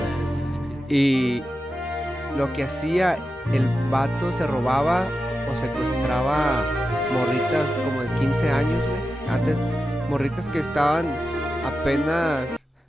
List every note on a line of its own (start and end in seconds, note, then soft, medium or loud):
0.00 0.44 F1 medium
0.00 0.79 D3 medium
0.00 0.22 A#3 medium
0.00 0.79 D4 medium
0.00 0.22 F4 medium
0.00 0.79 F4 medium
0.00 0.83 D5 loud
0.00 0.83 A#5 medium
1.13 3.42 D#2 soft
1.13 1.40 G3 medium
1.13 1.40 G4 soft
1.13 1.26 G4 medium
1.13 1.27 G4 soft
1.13 2.89 A#4 medium
1.13 3.42 A#4 soft
1.13 1.27 D#5 soft
1.13 3.42 D#5 soft
1.13 1.27 G5 soft
1.27 1.43 A#4 soft
1.27 1.42 D#5 soft
1.27 1.43 G5 soft
1.27 1.42 A#5 soft
1.41 1.51 A#3 medium
1.41 1.57 G4 soft
1.41 1.73 A#4 soft
1.41 1.71 A#4 soft
1.41 1.72 A#4 medium
1.41 1.57 D#5 soft
1.41 1.57 G5 soft
1.56 1.72 A#4 soft
1.56 1.71 D#5 soft
1.56 1.72 G5 soft
1.56 1.71 A#5 soft
1.71 2.29 F4 medium
1.71 1.86 G4 soft
1.71 1.85 D#5 soft
1.71 2.29 F5 medium
1.71 2.30 F5 medium
1.71 1.85 G5 soft
1.86 2.01 A#4 soft
1.86 2.01 D#5 soft
1.86 2.01 G5 soft
1.86 2.01 A#5 soft
2.01 2.16 G4 soft
2.01 2.16 D#5 soft
2.01 2.15 G5 soft
2.16 2.30 A#4 soft
2.16 2.30 D#5 soft
2.16 2.30 G5 soft
2.16 2.30 A#5 soft
2.29 2.45 D#4 medium
2.29 2.44 G4 soft
2.29 2.35 D#5 soft
2.29 2.44 D#5 medium
2.29 2.44 D#5 soft
2.29 2.43 G5 soft
2.44 2.59 C4 medium
2.44 2.59 A#4 soft
2.44 2.59 C5 soft
2.44 2.51 C5 soft
2.44 2.59 D#5 soft
2.44 2.60 G5 soft
2.44 2.59 A#5 soft
2.58 2.87 D4 medium
2.58 2.74 G4 soft
2.58 2.88 D5 soft
2.58 2.72 D5 soft
2.58 2.88 D5 medium
2.58 2.74 D#5 soft
2.58 2.73 G5 soft
2.73 2.88 A#4 soft
2.73 2.88 D#5 soft
2.73 2.88 G5 soft
2.73 2.88 A#5 soft
2.87 2.96 C4 medium
2.87 3.45 G4 soft
2.87 3.02 G4 soft
2.87 3.16 C5 medium
2.87 3.17 C5 medium
2.87 3.18 C5 medium
2.87 3.02 D#5 soft
2.87 3.01 G5 soft
3.01 3.17 A#4 soft
3.01 3.16 D#5 soft
3.01 3.17 G5 soft
3.01 3.16 A#5 soft
3.16 3.25 A#3 medium
3.16 3.31 G4 soft
3.16 3.24 A#4 medium
3.16 3.48 A#4 medium
3.16 3.23 A#4 medium
3.16 3.31 D#5 soft
3.16 3.31 G5 soft
3.30 3.45 A#4 soft
3.30 3.45 D#5 soft
3.30 3.46 G5 soft
3.30 3.43 A#5 soft
3.44 5.71 A#1 medium
3.44 4.28 A#2 medium
3.44 3.51 D4 medium
3.44 4.02 F4 medium
3.44 5.75 G#4 soft
3.44 3.59 G#4 soft
3.44 3.59 D5 medium
3.44 3.59 D5 soft
3.44 5.71 D5 soft
3.44 3.52 D5 medium
3.44 3.60 D5 medium
3.44 3.58 G#5 soft
3.44 3.58 A#5 soft
3.59 3.66 A#3 medium
3.59 3.74 A#4 medium
3.59 3.74 A#4 soft
3.59 3.74 A#4 medium
3.59 3.67 A#4 soft
3.59 3.74 F5 soft
3.59 3.72 A#5 soft
3.73 4.02 C4 medium
3.73 3.89 G#4 soft
3.73 3.81 C5 medium
3.73 4.02 C5 medium
3.73 4.03 C5 medium
3.73 3.89 D5 soft
3.73 3.88 G#5 soft
3.73 3.86 A#5 soft
3.87 4.03 A#4 soft
3.87 4.02 F5 soft
3.87 4.03 F5 soft
3.87 4.00 A#5 soft
4.01 4.45 A#3 medium
4.01 4.61 D4 medium
4.01 4.16 G#4 soft
4.01 4.45 A#4 medium
4.01 4.48 A#4 medium
4.01 4.17 D5 soft
4.01 4.15 G#5 soft
4.01 4.15 A#5 soft
4.17 4.32 A#4 soft
4.17 4.31 F5 soft
4.17 4.32 F5 soft
4.17 4.30 A#5 soft
4.31 4.46 G#4 soft
4.31 4.46 D5 soft
4.31 4.46 G#5 soft
4.31 4.44 A#5 soft
4.44 4.60 G#3 medium
4.44 4.59 G#4 medium
4.44 4.60 G#4 medium
4.44 4.62 G#4 medium
4.44 4.60 A#4 soft
4.44 4.60 F5 soft
4.44 4.58 A#5 soft
4.59 5.72 A#3 medium
4.59 4.91 G4 medium
4.59 4.74 G#4 medium
4.59 5.74 A#4 medium
4.59 4.74 D5 soft
4.59 4.73 G#5 soft
4.59 4.72 A#5 soft
4.73 4.89 A#4 soft
4.73 4.88 F5 soft
4.73 4.89 F5 soft
4.73 4.86 A#5 soft
4.88 5.17 F4 medium
4.88 5.03 G#4 soft
4.88 5.03 D5 soft
4.88 5.03 G#5 medium
4.88 5.01 A#5 medium
5.02 5.18 A#4 soft
5.02 5.17 F5 soft
5.02 5.18 F5 soft
5.02 5.16 A#5 soft
5.17 5.31 G#4 soft
5.17 5.74 D5 medium
5.17 5.31 D5 medium
5.17 5.31 G#5 medium
5.17 5.30 A#5 medium
5.31 5.46 A#4 medium
5.31 5.46 F5 medium
5.31 5.46 F5 soft
5.31 5.45 A#5 medium
5.46 5.60 G#4 medium
5.46 5.61 D5 soft
5.46 5.60 G#5 medium
5.46 5.59 A#5 medium
5.60 5.74 A#4 medium
5.60 5.74 F5 medium
5.60 5.74 F5 soft
5.60 5.74 A#5 medium
5.74 6.28 C2 medium
5.74 5.89 D#4 medium
5.74 6.28 G4 medium
5.74 6.31 C5 medium
5.74 6.28 C5 medium
5.74 6.28 D#5 medium
5.74 5.80 D#5 medium
5.74 6.28 D#5 medium
5.74 5.81 D#5 medium
5.74 6.28 G5 medium
5.88 6.03 C4 medium
5.88 6.03 C5 medium
5.88 5.94 C5 medium
5.88 6.05 C5 medium
6.02 6.11 D4 medium
6.02 6.32 D5 medium
6.02 6.31 D5 medium
6.02 6.32 D5 medium
6.31 6.89 A#1 medium
6.31 6.74 D#4 medium
6.31 6.88 G4 medium
6.31 6.89 G4 medium
6.31 6.91 A#4 medium
6.31 6.88 C5 medium
6.31 6.74 D#5 medium
6.31 6.75 D#5 medium
6.31 6.88 D#5 medium
6.31 6.75 D#5 medium
6.31 6.89 D#5 medium
6.31 6.88 G5 medium
6.75 6.81 G4 loud
6.75 6.89 G5 medium
6.75 6.91 G5 medium
6.89 8.07 G#1 medium
6.89 7.76 F4 loud
6.89 7.90 G#4 medium
6.89 8.07 G#4 medium
6.89 7.47 G#4 medium
6.89 8.05 C5 medium
6.89 7.90 D#5 medium
6.89 8.05 D#5 medium
6.89 7.75 F5 loud
6.89 7.77 F5 medium
6.89 7.79 F5 medium
6.89 8.05 F5 medium
7.48 7.86 C5 medium
7.77 7.85 C4 medium
7.77 8.07 C5 medium
7.77 8.09 C5 medium
7.77 8.07 C5 medium
8.07 9.25 A#1 medium
8.07 8.93 A#2 medium
8.07 9.25 A#3 medium
8.07 10.12 G4 medium
8.07 9.25 G4 medium
8.07 9.02 A#4 medium
8.07 9.25 A#4 medium
8.07 8.99 A#4 medium
8.07 9.25 D#5 medium
8.07 9.25 G5 medium
9.27 10.23 A#1 medium
9.27 10.12 A#2 medium
9.27 9.42 D4 medium
9.27 10.14 A#4 medium
9.27 10.24 A#4 medium
9.27 9.41 D5 medium
9.27 9.42 D5 medium
9.27 10.16 F5 medium
9.27 10.26 F5 medium
9.41 9.48 C4 medium
9.41 9.48 C5 medium
9.41 9.57 C5 medium
9.56 9.71 D4 medium
9.56 9.63 D5 medium
9.56 9.72 D5 medium
9.70 9.87 D#4 medium
9.70 9.88 D#5 medium
9.70 9.86 D#5 medium
9.70 9.87 D#5 medium
9.86 9.92 D4 medium
9.86 10.02 D5 medium
10.01 10.16 C4 medium
10.01 10.17 C5 medium
10.16 10.31 A#3 medium
10.16 10.31 A#4 medium
10.31 10.46 G#3 medium
10.31 10.37 G#4 medium
10.31 10.38 G#4 medium
10.31 10.46 G#4 medium
10.45 12.57 D#2 medium
10.45 10.75 G3 medium
10.45 10.59 D#4 medium
10.45 10.77 G4 medium
10.45 10.75 G4 medium
10.45 11.58 A#4 medium
10.45 10.59 A#4 medium
10.45 11.04 A#4 medium
10.45 11.58 D#5 medium
10.45 10.60 G5 medium
10.60 10.75 G4 soft
10.60 10.75 D#5 soft
10.60 10.75 A#5 soft
10.74 11.03 A#3 medium
10.74 10.89 D#4 soft
10.74 10.89 A#4 soft
10.74 11.04 A#4 medium
10.74 11.06 A#4 medium
10.74 10.90 G5 soft
10.89 11.04 G4 soft
10.89 11.04 D#5 soft
10.89 11.04 A#5 soft
11.03 11.17 D#4 medium
11.03 11.61 F4 medium
11.03 11.34 G4 medium
11.03 11.17 A#4 soft
11.03 11.62 F5 medium
11.03 11.63 F5 medium
11.03 11.64 F5 medium
11.03 11.18 G5 medium
11.19 11.33 G4 soft
11.19 11.34 D#5 soft
11.19 11.34 A#5 soft
11.32 11.48 D#4 medium
11.32 11.60 G#4 medium
11.32 11.48 A#4 medium
11.32 11.48 G5 medium
11.47 11.62 G4 soft
11.47 11.63 D#5 soft
11.47 11.63 A#5 soft
11.61 11.75 D#4 medium
11.61 11.91 D#4 medium
11.61 12.23 A#4 medium
11.61 11.75 A#4 medium
11.61 12.57 A#4 medium
11.61 12.57 D#5 medium
11.61 11.91 D#5 medium
11.61 11.92 D#5 medium
11.61 11.91 D#5 medium
11.61 11.77 G5 medium
11.76 11.91 G4 medium
11.76 11.92 D#5 medium
11.76 11.92 A#5 medium
11.91 11.99 D4 medium
11.91 12.06 D#4 medium
11.91 12.06 A#4 medium
11.91 11.98 D5 medium
11.91 12.20 D5 medium
11.91 12.07 G5 medium
12.06 12.21 G4 soft
12.06 12.21 D#5 soft
12.06 12.21 A#5 soft
12.20 12.49 C4 medium
12.20 12.34 D#4 medium
12.20 12.34 A#4 medium
12.20 12.50 C5 medium
12.20 12.49 C5 medium
12.20 12.34 C5 medium
12.20 12.57 C5 medium
12.20 12.35 G5 medium
12.35 12.50 G4 medium
12.35 12.50 D#5 medium
12.35 12.50 A#5 medium
12.49 12.57 A#3 medium
12.49 12.57 D#4 medium
12.49 12.57 A#4 medium
12.49 12.57 G5 medium